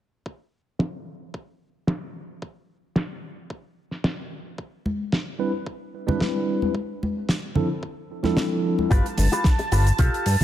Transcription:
0.26 kick
0.79 kick, snare
1.34 kick
1.87 kick, snare
2.42 kick
2.96 kick, snare
3.50 kick
3.91 snare
4.04 kick, snare
4.58 kick
4.86 high conga
5.12 kick, snare
5.39 G3 C4 D4 E4 B4
5.66 kick
6.07 G3 C4 D4 E4 B4, high conga, low conga
6.21 kick, snare
6.62 high conga
6.75 kick
7.03 high conga
7.29 kick, snare
7.55 F3 C4 D4 E4 A4, low conga
7.83 kick
8.23 F3 C4 D4 E4 A4, snare, high conga
8.37 kick, snare
8.79 high conga
8.90 G1 F4 G4 B4 A5, kick, closed hi-hat, shaker
9.06 closed hi-hat
9.17 G1, muted clean electric guitar stroke, open hi-hat, high conga, shaker
9.32 F4 G4 B4, closed hi-hat, high bongo, shaker
9.44 kick, snare, closed hi-hat, shaker
9.59 muted clean electric guitar stroke, closed hi-hat, high bongo
9.72 G1 F4 G4 B4, open hi-hat, shaker
9.87 closed hi-hat, shaker
9.98 B1 F4 G4 A4, kick, closed hi-hat, shaker
10.14 closed hi-hat
10.26 G2, open hi-hat, shaker
10.40 G1, low conga

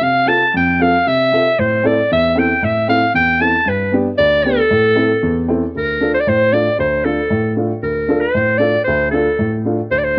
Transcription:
0.01 C3 F5
0.26 C4 F4 A4 A5
0.54 F2 G5
0.80 C4 F4 A4 F5
1.06 C3 E5
1.32 C4 F4 A4
1.59 A2 C5
1.83 C4 E4 A4 D5
2.11 E2 E5
2.36 C4 E4 A4 G5
2.62 A2 E5
2.88 C4 E4 A4 F5
3.14 E2 G5
3.40 C4 E4 A4 A5
3.66 G2 B4
3.92 B3 D4 G4
4.18 D2 D5
4.44 B3 D4 G4 A4
4.71 A2
4.96 C4 E4 A4
5.23 E2
5.48 C4 E4 A4
5.75 D2 A#4
6.00 D4 F4 A4
6.14 C5
6.20 D5
6.27 A2 C5
6.53 D4 F4 A4 D5
6.79 D2 C5
7.05 D4 F4 A4
7.30 A2
7.56 D4 F4 A4
7.82 D2 A#4
8.08 D4 F4 A4
8.21 C5
8.35 A2
8.58 D4 F4 A4 D5
8.84 D2 C5
9.11 D4 F4 A4
9.39 A2
9.65 D4 F4 A4
9.91 D2 C5
9.98 D5
10.04 C5

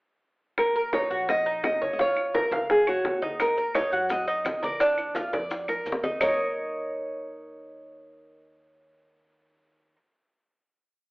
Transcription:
0.58 D#2 A#4, high bongo, high conga, claves
0.76 A#4, high conga
0.93 D#4 C#5, high bongo, high conga, claves
1.10 A#1 F#4, high conga
1.29 D#5, high bongo
1.46 D#4, high conga
1.63 F#1 D#5, high bongo, low bongo, high conga, claves
1.82 C#5, high conga
1.93 D#5
1.99 F4 C#5, high bongo, high conga
2.16 high bongo, high conga, claves
2.34 A#4, high bongo, high conga
2.51 C#2 F5, high conga
2.70 G#4, high bongo, high conga
2.87 F#4 C#5, high bongo, high conga, claves
3.04 D#2, high bongo, low bongo, high conga
3.22 D#4, high bongo, high conga
3.40 A#4, high bongo, high conga, claves, maracas
3.57 A#4, high conga, maracas
3.75 D#4 C#5, high bongo, high conga, claves, maracas
3.92 F#2 F#4, high conga, maracas
4.09 D#5, high bongo, high conga, maracas
4.28 D#4, high conga, maracas
4.45 A#1, high bongo, low bongo, high conga, claves, maracas
4.63 A#4 D5, high conga, maracas
4.80 D4, high bongo, high conga, maracas
4.98 high bongo, high conga, claves, maracas
5.15 F4, high bongo, high conga, maracas
5.33 F2 D5, high conga, maracas
5.51 high bongo, high conga, maracas
5.68 A#4, high bongo, high conga, claves, maracas
5.86 D#2, high conga, maracas
5.92 low bongo
6.04 D#4, low bongo, high conga, maracas
6.21 D#2 D#4 A#4 C#5 D#5, low bongo, low conga, claves, maracas

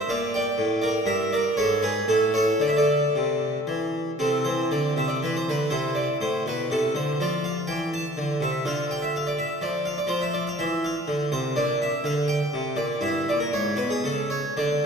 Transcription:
0.08 A#2 D5 F5
0.34 D5 G5
0.58 A2
0.82 A#4 D5
1.06 G2 A#4 E5
1.33 A#4 D5
1.57 G#2 A4 C#5
1.82 G#4 B4
2.08 A2 E4 A4
2.34 A4 C#5
2.60 D3 D5
2.68 E5
2.77 A4 D5
3.16 C3
3.67 E3
4.19 C3 C4 A4
4.45 E3 C5
4.71 D3 D5
4.96 C3 E5
5.08 D5
5.23 E3 B4
5.37 C5
5.48 D3 B4
5.70 C3 E4 C5
5.95 D5
6.21 A2 C5
6.46 B2 B4
6.70 C3 A4
6.95 D3 C5
7.20 F3 F4 D5
7.44 F5
7.67 E3 G5
7.94 A5
8.17 D3
8.41 C3 E5
8.65 D3 F4 F5
8.91 G5
9.02 E5
9.16 F5
9.27 D5
9.39 E5
9.61 F3 D5
9.85 F5
9.98 D5
10.07 F3 F4 C5
10.22 E5
10.34 D5
10.47 F5
10.59 E3 E5
10.84 F5
11.08 D3
11.32 C3 C5
11.56 A#2 D4 D5
11.82 E5
12.04 D3 F5
12.28 G5
12.54 C3
12.76 A#2 D5
13.01 G2 E4 E5
13.29 A#2 D5
13.40 A#4
13.53 G#2 C#5
13.76 B2 B4
13.90 G#4
14.04 C#3 A4
14.30 C#5
14.57 D3 D4 D5

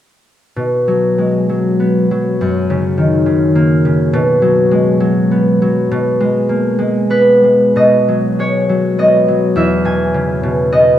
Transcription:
0.56 B2
0.88 F#3
1.18 G#3
1.49 F#3
1.80 B3
2.11 F#3
2.41 F#2
2.70 C#3
2.98 D#3
3.26 C#3
3.55 A#3
3.85 C#3
4.13 B2
4.42 F#3
4.71 G#3
5.00 F#3
5.31 B3
5.62 F#3
5.91 B2
6.20 G#3
6.49 A#3
6.79 G#3
7.10 B3 B4
7.44 G#3
7.76 B2 D#5
8.08 F#3
8.39 G#3 C#5
8.69 F#3
8.98 B3 D#5
9.28 F#3
9.56 E2 E5
9.85 B2 G#5
10.14 C#3
10.43 B2
10.72 B3 D#5

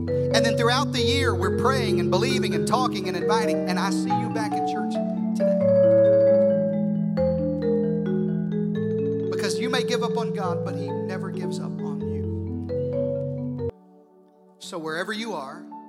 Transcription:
Already playing: F#2 B3
0.07 C#3 B4
0.31 B3 C#5
0.54 C#3
0.75 B3
0.97 F#2 A#4
1.20 F4
1.42 G#3 G#4
1.53 A#4
1.65 C#3 G#4
1.76 F#4
1.88 G#3 F4
2.07 C#3
2.20 G#4
2.30 G#3 F#4
2.51 D#3 G#4
2.75 D#4
2.98 F#4
3.21 F#3 A#4
3.43 D#4 D#5
3.67 F#3
3.88 D#4
4.10 B2 G#5
4.31 D4
4.52 A4 F#5
4.74 A3
4.95 F#3 E5
5.17 A3
5.40 F#3 D5
5.61 A2 C#5
5.69 C#5
5.76 C#5
5.83 E4 C#5
5.91 C#5
5.98 C#5
6.05 G#4 C#5
6.13 C#5
6.21 C#5
6.27 G#3 C#5
6.34 C#5
6.42 C#5
6.50 E3
6.73 G#3
6.95 E3
7.17 E2 C5
7.38 D4
7.62 G#3 A#4
7.84 E3
8.06 G#3 F#4
8.28 E3
8.52 G#3 G#4
8.75 A2 A4
8.83 A4
8.91 A4
8.98 C#4 A4
9.06 A4
9.12 A4
9.20 F#4 A4
9.27 A4
9.34 A4
9.41 A4
9.49 F#3 A4
9.56 A4
9.62 A4
9.70 E3 A4
9.77 A4
9.82 A4
9.89 A4
9.95 F#3 A4
10.03 A4
10.11 A4
10.20 E3
10.44 A2 B4
10.67 C#4
10.78 G#4
10.89 G#3 A4
11.13 E3
11.34 G#3 F#4
11.56 E3
11.79 G#3 G#4
12.00 F#2 A4
12.24 E4
12.47 B3
12.69 C#3 B4
12.93 B3 C#5
13.16 C#3
13.38 B3
13.59 F#2 A#4

